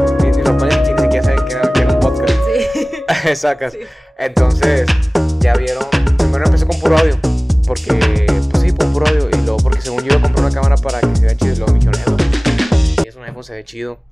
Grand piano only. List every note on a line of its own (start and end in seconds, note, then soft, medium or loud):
0.00 1.70 C#3 medium
0.00 1.71 B3 medium
0.00 1.72 D#4 medium
0.00 1.73 F4 medium
0.00 1.74 C#5 medium
1.74 2.27 C#3 soft
1.74 2.28 B3 soft
1.74 2.28 D#4 soft
1.74 1.83 E4 soft
1.74 2.29 G#4 medium
1.83 2.32 F4 soft